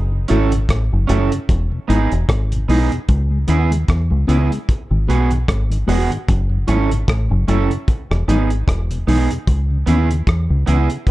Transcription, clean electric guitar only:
0.28 0.50 C#4 loud
0.28 0.51 E4 medium
0.28 0.51 A4 loud
1.07 1.29 C#4 medium
1.07 1.30 E4 medium
1.07 1.31 A4 loud
1.88 2.10 B3 medium
1.88 2.10 D#4 medium
1.88 2.11 G#4 medium
2.68 2.90 B3 medium
2.68 2.90 D#4 medium
2.68 2.91 G#4 medium
3.48 3.70 B3 medium
3.48 3.70 E4 medium
3.48 3.71 G#4 medium
4.28 4.50 B3 medium
4.28 4.50 E4 medium
4.28 4.51 G#4 medium
5.09 5.30 B3 medium
5.09 5.30 F#4 medium
5.09 5.30 G#4 medium
5.88 6.09 B3 medium
5.88 6.10 F#4 medium
5.88 6.10 G#4 medium
6.68 6.89 C#4 medium
6.68 6.90 E4 loud
6.68 6.90 A4 loud
7.48 7.69 C#4 medium
7.48 7.70 E4 medium
7.48 7.70 A4 medium
8.28 8.49 B3 medium
8.28 8.50 D#4 medium
8.28 8.50 G#4 medium
9.07 9.29 B3 medium
9.07 9.29 D#4 medium
9.07 9.29 G#4 medium
9.86 10.08 B3 medium
9.86 10.09 E4 loud
9.86 10.09 G#4 loud
10.66 10.88 B3 medium
10.66 10.88 E4 loud
10.66 10.89 G#4 loud

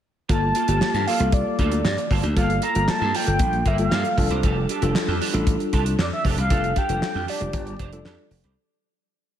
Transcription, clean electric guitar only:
0.29 0.48 A#3 medium
0.29 0.42 F4 medium
0.29 0.41 A4 medium
0.42 muted clean electric guitar stroke soft
0.55 0.68 A#3 medium
0.55 0.68 F4 medium
0.55 0.67 A4 medium
0.68 0.80 A#3 medium
0.68 0.81 F4 medium
0.68 0.81 A4 medium
0.81 muted clean electric guitar stroke soft
0.94 1.06 A#3 medium
0.94 1.07 F4 medium
0.94 1.08 A4 medium
1.07 1.26 A#3 medium
1.07 1.20 F4 medium
1.07 1.19 A4 medium
1.21 muted clean electric guitar stroke soft
1.47 muted clean electric guitar stroke soft
1.59 1.78 A#3 medium
1.59 1.72 F4 loud
1.59 1.71 A4 loud
1.72 muted clean electric guitar stroke medium
1.98 muted clean electric guitar stroke medium
2.11 2.29 A#3 medium
2.11 2.23 F4 medium
2.11 2.23 A4 medium
2.24 muted clean electric guitar stroke soft
2.36 2.55 A#3 medium
2.36 2.49 F4 medium
2.36 2.48 A4 medium
2.50 muted clean electric guitar stroke soft
2.62 2.75 A#3 medium
2.62 2.75 F4 medium
2.62 2.75 A4 medium
2.75 2.87 A#3 soft
2.75 2.87 F4 medium
2.75 2.88 A#4 medium
2.88 muted clean electric guitar stroke soft
3.01 3.12 A#3 medium
3.01 3.13 F4 medium
3.01 3.14 A4 medium
3.14 3.33 A#3 medium
3.14 3.27 F4 medium
3.14 3.26 A4 medium
3.27 muted clean electric guitar stroke soft
3.53 muted clean electric guitar stroke soft
3.65 3.84 A#3 medium
3.65 3.78 F4 medium
3.65 3.78 A#4 loud
3.79 muted clean electric guitar stroke soft
3.91 4.10 A#3 medium
3.91 4.04 F4 medium
3.91 4.03 A4 loud
4.05 muted clean electric guitar stroke soft
4.18 muted clean electric guitar stroke soft
4.30 4.43 D4 medium
4.30 4.43 G4 medium
4.30 4.45 C5 medium
4.44 4.62 D4 medium
4.44 4.57 G4 medium
4.44 4.56 A4 loud
4.57 muted clean electric guitar stroke soft
4.70 4.82 D4 medium
4.70 4.82 G4 medium
4.70 4.81 A4 medium
4.82 4.94 D4 medium
4.82 4.94 G4 medium
4.82 4.95 A4 medium
4.95 muted clean electric guitar stroke soft
5.08 5.20 D4 medium
5.08 5.20 G4 medium
5.08 5.21 A4 medium
5.21 5.40 D4 medium
5.21 5.34 G4 medium
5.21 5.33 A4 medium
5.34 muted clean electric guitar stroke soft
5.60 muted clean electric guitar stroke soft
5.73 5.92 D4 medium
5.73 5.86 G4 medium
5.73 5.85 A4 medium
5.86 muted clean electric guitar stroke soft
6.12 muted clean electric guitar stroke soft
6.24 6.43 D4 medium
6.24 6.37 G4 medium
6.24 6.36 A4 loud
6.38 muted clean electric guitar stroke soft
6.50 6.69 D4 medium
6.50 6.63 G4 medium
6.50 6.62 A4 medium
6.63 muted clean electric guitar stroke medium
6.76 6.89 D4 medium
6.76 6.88 G4 medium
6.76 6.89 A4 medium
6.89 7.01 D4 medium
6.89 7.01 G4 medium
6.89 7.02 C5 medium
7.02 muted clean electric guitar stroke soft
7.14 7.26 D4 soft
7.14 7.27 G4 medium
7.14 7.27 A4 medium
7.28 7.46 D4 medium
7.28 7.41 G4 medium
7.28 7.40 A4 medium
7.41 muted clean electric guitar stroke soft
7.66 muted clean electric guitar stroke soft
7.79 7.98 D4 medium
7.79 7.92 G4 medium
7.79 7.92 C5 loud
7.92 muted clean electric guitar stroke soft
8.05 8.24 D4 medium
8.05 8.18 G4 medium
8.05 8.17 A4 medium
8.19 muted clean electric guitar stroke soft
8.31 muted clean electric guitar stroke soft
8.44 8.59 D4 medium
8.44 8.59 G4 medium
8.44 8.59 C5 medium

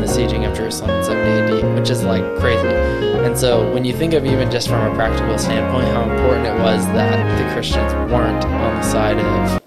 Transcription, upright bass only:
0.08 0.46 C2 medium
0.47 0.84 E2 medium
0.84 1.08 F2 medium
1.09 muted upright bass stroke soft
1.23 1.60 A2 loud
1.61 1.98 A#2 loud
1.99 2.23 F#2 medium
2.25 muted upright bass stroke soft
2.38 2.75 F2 medium
2.76 2.88 C#2 loud
2.88 3.00 A#1 medium
3.01 3.13 G#1 medium
3.13 3.51 C2 medium
3.52 3.75 A#1 medium
3.76 muted upright bass stroke soft
3.90 4.27 F1 medium
4.28 4.51 A1 loud
4.53 muted upright bass stroke soft
4.66 4.79 A#1 loud
4.79 4.91 G#1 medium
4.92 5.04 F1 medium
5.05 5.41 C2 medium
5.42 5.79 F2 loud
5.81 6.18 C#2 loud
6.19 6.56 D#2 medium
6.56 6.93 F#2 medium
6.94 7.31 G#2 medium
7.32 7.69 D#2 loud
7.70 8.07 C#2 loud
8.08 8.45 C2 medium
8.45 8.82 D#2 medium
8.83 9.20 G#1 loud
9.22 9.58 F#1 medium

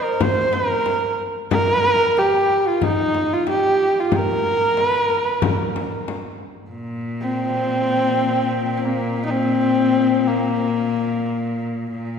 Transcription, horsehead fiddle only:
0.03 0.23 A#4 medium
0.22 0.55 C5 medium
0.53 1.18 A#4 medium
1.52 2.20 A#4 loud
2.19 2.69 G4 medium
2.67 2.85 F4 medium
2.84 3.35 D#4 loud
3.33 3.48 F4 medium
3.50 4.02 G4 medium
4.00 4.18 F4 medium
4.16 4.84 A#4 medium
4.84 5.03 B4 medium
5.03 5.23 A#4 medium
5.23 5.41 B4 medium
5.41 6.09 A#4 medium
7.22 8.77 C4 loud
8.77 8.87 C4 medium
8.85 9.24 A#3 medium
9.25 9.32 D#4 medium
9.31 10.29 C4 medium
10.28 11.66 A#3 medium

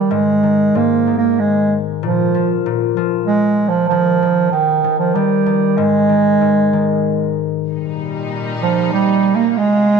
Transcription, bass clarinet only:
0.00 0.13 G3 medium
0.11 0.78 G#3 medium
0.76 1.17 A#3 medium
1.18 1.41 A#3 medium
1.39 1.75 G#3 medium
2.02 2.61 F3 medium
3.26 3.70 G#3 medium
3.69 3.88 F3 medium
3.88 4.47 F3 medium
4.51 4.95 D#3 medium
4.98 5.16 F3 medium
5.15 5.79 G3 medium
5.77 7.38 G#3 medium
8.63 8.92 F3 medium
8.93 9.37 G3 medium
9.35 9.48 A#3 medium
9.48 9.59 A#3 medium
9.57 9.99 G#3 medium

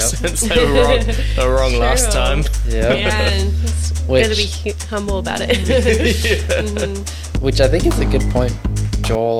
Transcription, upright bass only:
0.00 0.53 G#1 medium
0.55 2.80 G#1 medium
2.82 5.06 D#2 medium
5.08 7.32 D#2 medium
7.35 7.70 G#1 loud
7.79 8.27 G#1 medium
8.36 8.44 G#1 medium
8.65 8.81 G#1 loud
8.93 9.15 G#1 medium

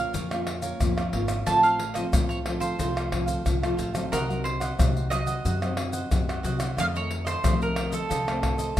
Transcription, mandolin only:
0.00 1.09 F5 medium
1.46 1.63 A5 loud
1.63 1.94 F5 medium
1.94 2.03 D#5 medium
2.29 2.38 C#5 medium
2.60 3.74 C5 medium
4.12 4.44 A#4 medium
4.44 5.07 C5 medium
5.10 6.40 D#5 medium
6.80 6.85 F5 loud
6.96 7.26 C#5 medium
7.27 7.62 C5 medium
7.63 7.93 A#4 medium
7.94 8.79 A4 medium

